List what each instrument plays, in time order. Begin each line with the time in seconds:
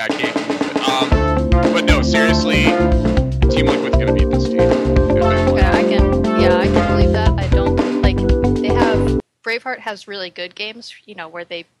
0.10 snare
0.24 snare
0.36 snare
0.50 snare
0.61 snare
0.76 snare
0.88 snare
1.02 snare
1.11 fingered electric bass D2, tine electric piano A3 D4 E4 F4 C5, horn section A3 A4, clean electric guitar D4, kick, closed hi-hat
1.26 muted clean electric guitar stroke, closed hi-hat
1.37 clean electric guitar C4, closed hi-hat
1.51 fingered electric bass C2, horn section F3 F4, kick, closed hi-hat
1.63 tine electric piano A3 D4 E4 F4 C5, muted clean electric guitar stroke, snare, clap
1.79 closed hi-hat
1.89 fingered electric bass D2, horn section G3 G4, clean electric guitar D4, kick, closed hi-hat
2.02 clean electric guitar C4, closed hi-hat
2.14 horn section A3 A4, clean electric guitar A3, closed hi-hat
2.27 fingered electric bass D2, tine electric piano A3 D4 E4 F4 C5, closed hi-hat
2.40 muted clean electric guitar stroke, closed hi-hat
2.53 fingered electric bass C2, clean electric guitar G3, closed hi-hat
2.65 horn section F3 F4, clean electric guitar A3, snare, clap
2.79 fingered electric bass D2, tine electric piano A3 D4 E4 F4 C5, muted clean electric guitar stroke, closed hi-hat
2.92 fingered electric bass A1, kick, open hi-hat
3.05 fingered electric bass B1, clean electric guitar A3, snare, closed hi-hat
3.17 fingered electric bass C2, clean electric guitar C4, kick, closed hi-hat
3.32 closed hi-hat
3.42 tine electric piano A#3 D4 E4 G4 A#4, muted clean electric guitar stroke, kick, closed hi-hat
3.49 tine electric piano C5
3.56 fingered electric bass A#1, clean electric guitar C4, closed hi-hat
3.68 muted clean electric guitar stroke, snare, clap
3.82 closed hi-hat
3.93 fingered electric bass C2, clean electric guitar E4, kick, closed hi-hat
4.07 tine electric piano A#3 D4 E4 G4 C5, clean electric guitar D4, closed hi-hat
4.19 kick, closed hi-hat
4.33 fingered electric bass C2, clean electric guitar C4, closed hi-hat
4.45 muted clean electric guitar stroke, closed hi-hat
4.58 fingered electric bass A#1, tine electric piano A#3 D4 E4 G4 C5, clean electric guitar A#3, snare, closed hi-hat
4.70 clean electric guitar C4, snare, clap
4.85 fingered electric bass C2, closed hi-hat
4.95 fingered electric bass F1, tine electric piano A3 D4 F4 G4 C5, muted clean electric guitar stroke, kick, open hi-hat
5.10 fingered electric bass G1, clean electric guitar D4, closed hi-hat
5.21 fingered electric bass F1, horn section A3 A4, clean electric guitar F4, closed hi-hat
5.36 muted clean electric guitar stroke, snare, closed hi-hat
5.47 clean electric guitar C4, closed hi-hat
5.62 fingered electric bass E1, horn section F3 F4, kick, closed hi-hat
5.73 tine electric piano G3 D4 F4 G4 C5, muted clean electric guitar stroke, snare, clap
5.79 tine electric piano A3
5.88 closed hi-hat
5.98 fingered electric bass F1, horn section G3 G4, clean electric guitar D4, kick, closed hi-hat
6.12 clean electric guitar C4, closed hi-hat
6.24 horn section A3 A4, clean electric guitar A3, closed hi-hat
6.37 fingered electric bass F1, tine electric piano A3 D4 F4 G4 B4, closed hi-hat
6.45 tine electric piano C5
6.50 muted clean electric guitar stroke, closed hi-hat
6.64 fingered electric bass E1, clean electric guitar G3, snare, closed hi-hat
6.75 fingered electric bass F1, horn section F3 F4, clean electric guitar G#3, snare, clap
6.88 fingered electric bass F1, tine electric piano G#3 D#4 F4 G4 C5, muted clean electric guitar stroke, closed hi-hat
7.01 fingered electric bass F2, kick, open hi-hat
7.14 clean electric guitar G#3, closed hi-hat
7.26 fingered electric bass E1, clean electric guitar E4, kick, closed hi-hat
7.41 snare, closed hi-hat
7.51 tine electric piano B3 D4 E4 G4 B4, muted clean electric guitar stroke, kick, closed hi-hat
7.66 fingered electric bass F1, clean electric guitar D4, closed hi-hat
7.78 muted clean electric guitar stroke, snare, clap
7.92 closed hi-hat
8.04 fingered electric bass G1, clean electric guitar B3, kick, closed hi-hat
8.16 clean electric guitar G3, tine electric piano B3 D4 E4 G4 A4, closed hi-hat
8.23 tine electric piano B4
8.29 kick, closed hi-hat
8.42 fingered electric bass G1, clean electric guitar B3, closed hi-hat
8.56 muted clean electric guitar stroke, closed hi-hat
8.67 fingered electric bass F1, tine electric piano B3 D4 E4 G4 A4, clean electric guitar B3, closed hi-hat
8.75 tine electric piano B4
8.81 clean electric guitar D4, snare, clap
8.94 fingered electric bass G1, closed hi-hat
9.06 fingered electric bass B1, muted clean electric guitar stroke, closed hi-hat